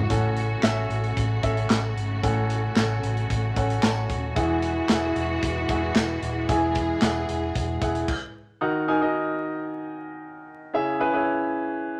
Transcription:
0.00 0.12 E4 medium
0.00 4.32 F#4 medium
0.00 0.12 G#4 medium
0.00 0.12 E5 medium
0.00 0.12 G#5 medium
0.10 0.54 A1 medium
0.10 0.86 A2 medium
0.10 4.32 C#3 medium
0.10 4.32 A3 medium
0.10 0.49 C#4 medium
0.10 0.49 A4 medium
0.10 0.49 F#5 medium
0.10 kick loud
0.10 closed hi-hat medium
0.36 closed hi-hat medium
0.63 0.85 A1 loud
0.63 1.21 C#4 medium
0.63 1.21 A4 medium
0.63 1.22 E5 medium
0.63 snare loud
0.63 clap medium
0.63 closed hi-hat medium
0.63 tambourine medium
0.90 1.12 A1 medium
0.90 closed hi-hat medium
1.04 closed hi-hat soft
1.17 1.39 A1 loud
1.17 kick medium
1.17 closed hi-hat medium
1.43 1.65 A1 medium
1.43 2.01 C#4 medium
1.43 2.01 A4 medium
1.43 2.01 E5 medium
1.43 kick medium
1.43 closed hi-hat medium
1.57 closed hi-hat medium
1.70 1.92 A1 loud
1.70 snare loud
1.70 clap medium
1.70 closed hi-hat medium
1.70 tambourine medium
1.96 2.18 G#1 medium
1.96 closed hi-hat medium
2.23 2.67 A1 loud
2.23 2.99 A2 medium
2.23 2.62 C#4 medium
2.23 2.62 A4 medium
2.23 2.62 F#5 medium
2.23 kick loud
2.23 closed hi-hat medium
2.50 closed hi-hat medium
2.76 2.98 A1 loud
2.76 3.34 C#4 medium
2.76 3.34 A4 medium
2.76 3.35 F#5 medium
2.76 snare loud
2.76 clap medium
2.76 closed hi-hat medium
2.76 tambourine medium
3.03 3.25 A1 medium
3.03 closed hi-hat medium
3.17 closed hi-hat soft
3.30 3.52 A1 loud
3.30 kick medium
3.30 closed hi-hat medium
3.56 3.78 A1 medium
3.56 4.14 C#4 medium
3.56 4.14 A4 medium
3.56 3.81 C#5 medium
3.56 4.15 F#5 medium
3.56 kick medium
3.56 closed hi-hat medium
3.70 closed hi-hat medium
3.83 4.32 A5 medium
3.83 snare loud
3.83 clap medium
3.83 closed hi-hat medium
3.83 tambourine medium
4.10 4.31 D#1 medium
4.10 kick loud
4.10 closed hi-hat medium
4.36 4.80 E1 loud
4.36 8.04 E3 medium
4.36 5.12 E3 medium
4.36 8.05 G#3 medium
4.36 4.75 E4 medium
4.36 6.47 F#4 medium
4.36 4.75 G#4 medium
4.36 4.75 F#5 medium
4.36 kick loud
4.36 closed hi-hat medium
4.62 closed hi-hat medium
4.89 5.11 E1 medium
4.89 5.47 E4 medium
4.89 5.47 G#4 medium
4.89 5.48 F#5 medium
4.89 snare loud
4.89 clap medium
4.89 closed hi-hat medium
4.89 tambourine medium
5.16 5.38 E1 loud
5.16 closed hi-hat medium
5.43 5.64 E1 loud
5.43 kick medium
5.43 closed hi-hat medium
5.69 5.91 E1 loud
5.69 6.27 E4 medium
5.69 6.27 G#4 medium
5.69 6.28 F#5 medium
5.69 kick loud
5.69 closed hi-hat medium
5.95 6.17 E1 medium
5.95 snare loud
5.95 clap medium
5.95 closed hi-hat medium
5.95 tambourine loud
6.22 6.44 D#1 medium
6.22 closed hi-hat medium
6.49 6.92 E1 loud
6.49 7.25 E3 medium
6.49 6.88 E4 medium
6.49 8.07 G#4 medium
6.49 6.88 G#4 medium
6.49 6.88 G#5 medium
6.49 kick loud
6.49 closed hi-hat loud
6.75 kick medium
6.75 closed hi-hat medium
7.02 7.24 E1 loud
7.02 7.60 E4 medium
7.02 7.60 G#4 medium
7.02 7.60 F#5 medium
7.02 snare loud
7.02 clap medium
7.02 closed hi-hat medium
7.02 tambourine medium
7.29 7.51 E1 loud
7.29 closed hi-hat medium
7.55 7.77 E1 loud
7.55 kick loud
7.55 closed hi-hat medium
7.81 8.03 E1 loud
7.81 8.08 E4 medium
7.81 8.08 G#4 medium
7.81 8.08 F#5 medium
7.81 kick medium
7.81 closed hi-hat medium
7.95 closed hi-hat medium
8.08 kick loud
8.08 crash medium
8.61 9.37 D#3 medium
8.61 8.81 D#4 medium
8.61 8.81 F#4 medium
8.61 8.81 A#4 medium
8.61 8.81 F#5 medium
8.88 8.98 D#4 medium
8.88 8.98 F#4 medium
8.88 8.98 A#4 medium
8.88 8.98 G#5 loud
9.01 9.78 D#4 medium
9.01 9.79 F#4 medium
9.01 9.79 A#4 medium
9.01 9.79 D#5 medium
10.73 11.50 C#3 medium
10.73 10.93 C#4 medium
10.73 10.93 E4 medium
10.73 10.93 G#4 medium
10.73 10.93 E5 medium
11.00 11.10 C#4 medium
11.00 11.10 E4 medium
11.00 11.10 G#4 medium
11.00 11.10 B4 loud
11.13 11.91 C#4 medium
11.13 11.91 E4 medium
11.13 11.91 G#4 medium
11.13 11.91 B4 medium

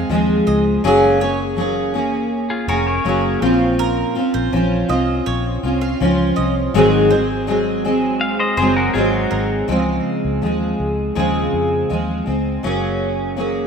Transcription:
0.09 0.40 D#2 medium
0.09 0.83 F3 medium
0.09 0.84 G#3 medium
0.09 0.84 C4 medium
0.09 0.84 G#4 medium
0.47 0.77 C#2 medium
0.47 0.64 D#5 medium
0.84 2.64 F#1 medium
0.84 1.21 F#3 medium
0.84 1.21 A#3 medium
0.84 1.20 C#4 medium
0.84 1.19 G#4 loud
1.20 1.56 A#3 soft
1.20 1.57 C#4 medium
1.20 1.57 G#4 medium
1.20 1.38 C#5 medium
1.57 1.94 F#3 medium
1.57 1.94 A#3 medium
1.57 1.94 C#4 medium
1.57 1.93 G#4 medium
1.94 2.69 A#3 medium
1.94 2.69 C#4 medium
1.94 2.67 G#4 medium
2.50 2.68 F4 medium
2.50 2.67 G#4 medium
2.68 2.98 F1 medium
2.68 3.04 A#3 soft
2.68 3.05 C#4 medium
2.68 2.86 F#4 medium
2.68 3.05 G#4 medium
2.68 2.86 A#4 medium
2.68 2.86 C#5 medium
2.87 3.40 A#4 medium
2.87 3.39 C#5 medium
3.05 3.35 F#1 medium
3.05 3.42 F#3 medium
3.05 3.42 A#3 medium
3.05 3.41 C#4 medium
3.05 3.42 G#4 medium
3.42 4.02 A#1 loud
3.42 4.16 A#2 medium
3.42 4.16 F3 medium
3.42 4.16 C4 medium
3.42 4.16 C#4 medium
3.42 4.14 F4 medium
3.42 3.60 C5 medium
3.79 4.14 A#4 loud
4.15 4.52 C4 medium
4.15 4.52 C#4 soft
4.15 4.52 F4 medium
4.34 4.49 A#1 medium
4.34 4.52 C5 medium
4.52 4.83 A#1 medium
4.52 4.89 F3 medium
4.52 4.88 C4 medium
4.52 4.89 C#4 medium
4.52 4.87 F4 medium
4.89 5.20 C2 medium
4.89 5.64 C4 soft
4.89 5.64 C#4 soft
4.89 5.62 F4 medium
4.89 5.24 D#5 medium
5.26 5.57 A#1 medium
5.26 5.44 C#5 medium
5.63 5.94 C2 medium
5.63 6.00 C4 medium
5.63 6.00 C#4 soft
5.63 6.00 F4 medium
5.81 5.99 F5 medium
6.00 6.31 C#2 medium
6.00 6.74 F3 medium
6.00 6.75 C4 medium
6.00 6.74 C#4 medium
6.00 6.75 F4 medium
6.36 6.68 C2 medium
6.36 6.54 D#5 medium
6.74 8.54 G#1 medium
6.74 7.11 G#2 medium
6.74 7.11 D#3 medium
6.74 7.11 F#3 medium
6.74 7.10 G#3 medium
6.74 7.10 C4 medium
6.74 7.09 G#4 medium
7.10 7.46 F#3 soft
7.10 7.47 G#3 medium
7.10 7.47 C4 soft
7.10 7.47 G#4 medium
7.10 7.28 C5 medium
7.47 7.84 F#3 medium
7.47 7.85 G#3 medium
7.47 7.84 C4 medium
7.47 7.83 G#4 medium
7.85 8.59 F#3 soft
7.85 8.59 G#3 medium
7.85 8.59 C4 medium
7.85 8.58 G#4 medium
8.21 8.39 F5 medium
8.39 8.56 C5 medium
8.39 8.57 D#5 medium
8.57 8.88 F#1 medium
8.57 8.93 F#3 soft
8.57 8.94 G#3 medium
8.57 8.94 C4 medium
8.57 8.75 G#4 medium
8.57 8.95 G#4 medium
8.57 8.75 C5 medium
8.77 8.93 F#4 medium
8.77 8.94 A#4 medium
8.94 9.25 G#1 medium
8.94 9.68 F#3 medium
8.94 9.68 G#3 medium
8.94 9.68 C4 medium
8.94 9.12 F4 medium
8.94 9.12 G#4 medium
8.94 9.69 G#4 medium
9.12 9.66 D#4 medium
9.12 9.65 F#4 medium
9.31 9.62 G#1 medium
9.31 9.49 A#4 medium
9.68 9.99 C#2 medium
9.68 10.42 C#3 medium
9.68 10.40 F3 medium
9.68 10.42 G#3 medium
9.68 10.42 C4 medium
9.68 10.43 G#4 medium
10.25 10.39 C#2 medium
10.41 10.73 D#2 medium
10.41 11.14 F3 soft
10.41 11.16 G#3 medium
10.41 11.15 C4 medium
10.41 11.16 G#4 medium
10.80 11.10 C#2 medium
11.15 11.46 D#2 medium
11.15 11.90 C#3 medium
11.15 11.88 F3 medium
11.15 11.90 G#3 medium
11.15 11.89 C4 medium
11.15 11.91 G#4 medium
11.53 11.83 F2 medium
11.90 12.21 D#2 medium
11.90 12.27 F3 medium
11.90 12.26 G#3 medium
11.90 12.26 C4 medium
11.90 12.25 G#4 medium
12.26 12.57 C#2 medium
12.26 12.63 G#3 soft
12.26 12.64 C4 soft
12.26 12.63 G#4 soft
12.63 13.67 F#1 medium
12.63 13.35 F#3 medium
12.63 13.37 A#3 medium
12.63 13.37 C#4 medium
12.63 13.37 G#4 medium
13.36 13.67 F#3 medium
13.36 13.67 A#3 medium
13.36 13.67 C#4 medium
13.36 13.67 G#4 medium

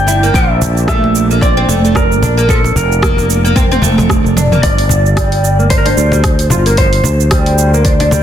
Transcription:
0.00 0.30 G1 medium
0.00 4.64 D4 medium
0.00 4.64 D5 medium
0.00 0.36 G5 loud
0.07 0.22 E4 medium
0.07 cajon slap medium
0.07 cabasa medium
0.23 0.34 A#3 medium
0.23 cabasa soft
0.34 1.64 A#1 loud
0.34 0.43 F3 medium
0.34 0.88 E5 medium
0.34 kick loud
0.34 cabasa soft
0.62 cajon bass medium
0.62 cabasa medium
0.77 cabasa soft
0.88 1.29 A3 medium
0.88 1.44 E5 medium
0.88 kick medium
0.88 cross-stick medium
0.88 cabasa soft
1.04 cajon slap medium
1.15 cabasa medium
1.31 1.41 A#3 medium
1.31 cabasa soft
1.41 1.51 C4 medium
1.41 1.97 D5 medium
1.41 kick loud
1.41 cabasa soft
1.57 1.67 C4 loud
1.69 2.22 F1 medium
1.69 1.83 A3 medium
1.69 cajon slap medium
1.69 cabasa medium
1.85 1.95 A3 medium
1.85 cabasa soft
1.95 2.50 A#4 medium
1.95 kick loud
1.95 cross-stick medium
1.95 cabasa soft
2.12 cabasa soft
2.22 2.71 A#1 medium
2.22 2.37 D4 medium
2.22 cajon bass medium
2.22 cabasa medium
2.37 2.48 A#3 medium
2.37 cabasa soft
2.49 2.57 F3 medium
2.49 2.76 A4 loud
2.49 kick loud
2.49 cabasa soft
2.64 cajon slap medium
2.64 cabasa soft
2.76 3.82 F1 medium
2.76 4.33 A#4 medium
2.76 cajon bass medium
2.76 cabasa medium
2.92 cabasa soft
3.02 3.43 A#3 medium
3.02 kick medium
3.02 cross-stick loud
3.02 cabasa soft
3.18 cajon slap medium
3.18 cabasa soft
3.30 cabasa medium
3.45 3.55 A#3 medium
3.45 cabasa soft
3.56 3.65 C4 loud
3.56 kick loud
3.56 high tom medium
3.56 cabasa soft
3.71 3.82 C4 medium
3.71 high tom medium
3.71 cabasa soft
3.82 4.19 F1 loud
3.82 3.97 A3 medium
3.82 cajon bass medium
3.82 cabasa medium
3.98 4.09 A3 medium
3.98 cajon bass medium
3.98 cross-stick soft
3.98 mid tom medium
3.98 cabasa soft
4.10 kick medium
4.10 cross-stick medium
4.10 mid tom medium
4.10 cabasa soft
4.24 4.59 F1 loud
4.24 cabasa soft
4.37 4.51 D4 medium
4.37 cajon slap medium
4.37 mid tom medium
4.37 cabasa medium
4.52 4.63 A#3 medium
4.52 mid tom medium
4.52 cabasa soft
4.63 5.93 G1 loud
4.63 4.72 F3 loud
4.63 5.70 D5 loud
4.63 kick loud
4.63 open hi-hat medium
4.63 cabasa soft
4.78 open hi-hat soft
4.89 cajon bass medium
4.89 cajon slap medium
4.89 cabasa medium
5.06 cabasa soft
5.17 5.57 G3 medium
5.17 kick loud
5.17 cross-stick loud
5.17 open hi-hat medium
5.17 cabasa soft
5.32 open hi-hat soft
5.44 cabasa medium
5.59 5.70 A#3 medium
5.59 cabasa soft
5.70 5.79 D4 medium
5.70 5.77 C5 medium
5.70 kick loud
5.70 open hi-hat medium
5.70 cabasa soft
5.78 5.86 A#4 medium
5.85 5.96 D4 loud
5.85 6.73 C5 medium
5.85 cajon slap medium
5.85 open hi-hat soft
5.97 6.52 D2 medium
5.97 6.12 G3 medium
5.97 cabasa medium
6.12 6.23 G3 medium
6.12 cajon slap medium
6.12 cabasa soft
6.24 kick loud
6.24 cross-stick medium
6.24 open hi-hat medium
6.24 cabasa soft
6.39 open hi-hat soft
6.39 cabasa soft
6.50 7.00 G1 loud
6.50 6.65 F4 medium
6.50 cajon bass medium
6.50 cajon slap medium
6.50 cabasa medium
6.66 6.77 A#3 medium
6.66 open hi-hat soft
6.66 cabasa soft
6.77 6.86 F3 medium
6.77 8.22 C5 medium
6.77 kick loud
6.77 open hi-hat medium
6.77 cabasa soft
6.93 open hi-hat soft
7.04 8.22 D2 loud
7.04 cajon bass medium
7.04 cajon slap medium
7.04 cabasa medium
7.20 cabasa soft
7.31 7.72 G3 medium
7.31 kick loud
7.31 cross-stick loud
7.31 open hi-hat medium
7.31 cabasa soft
7.46 open hi-hat soft
7.58 cabasa medium
7.74 7.84 A#3 medium
7.74 cabasa soft
7.85 7.93 D4 medium
7.85 kick loud
7.85 open hi-hat medium
7.85 cabasa soft
8.00 8.10 D4 loud
8.00 cajon slap medium
8.00 open hi-hat soft
8.11 8.22 G3 medium
8.11 cajon bass medium
8.11 cajon slap medium
8.11 cabasa medium

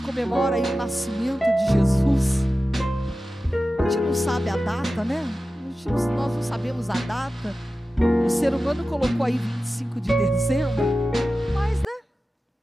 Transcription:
0.00 1.64 D#2 medium
0.25 1.67 F#3 soft
0.29 1.68 A#3 soft
0.33 1.71 C#4 soft
0.33 1.72 F4 soft
0.33 1.40 C#5 medium
0.64 brush sweep soft
0.64 snare soft
0.64 hi-hat pedal soft
1.41 2.80 E5 medium
1.67 3.04 C2 medium
1.67 3.78 G3 soft
1.67 3.79 A#3 soft
1.67 3.79 D4 soft
1.67 brush sweep soft
1.67 snare soft
1.73 3.81 E4 soft
2.74 brush sweep soft
2.74 snare soft
2.74 hi-hat pedal soft
2.80 3.49 C5 medium
3.08 3.41 G2 soft
3.44 3.77 E2 medium
3.53 3.84 A#4 medium
3.78 5.85 F2 medium
3.78 5.85 G#3 soft
3.78 5.88 B3 soft
3.78 5.89 D#4 soft
3.78 5.89 F4 soft
3.78 brush sweep soft
3.86 4.54 G#4 medium
4.54 5.87 B4 medium
4.84 brush sweep soft
4.84 snare soft
4.84 hi-hat pedal soft
5.86 7.94 A#1 medium
5.86 7.97 G#3 soft
5.86 7.99 B3 soft
5.86 brush sweep soft
5.93 8.00 D4 soft
5.93 8.02 F4 soft
6.94 brush sweep soft
6.94 snare soft
6.94 hi-hat pedal soft
7.97 8.99 D#2 medium
7.97 11.85 F#3 soft
7.97 brush sweep soft
8.01 11.85 A#3 soft
8.01 10.76 C#4 soft
8.01 11.85 F4 soft
8.01 10.16 A#4 medium
9.02 10.04 A#2 medium
9.02 brush sweep soft
9.02 snare soft
9.02 hi-hat pedal soft
10.07 11.44 A#1 medium
10.07 10.81 C#5 medium
10.07 brush sweep soft
10.07 snare soft
10.77 11.85 C#4 soft
10.77 11.85 D#4 soft
10.77 11.85 F#4 soft
10.77 11.12 G#4 medium
11.13 11.79 A#4 medium
11.13 brush sweep soft
11.13 snare soft
11.13 hi-hat pedal soft
11.48 11.81 C#2 medium

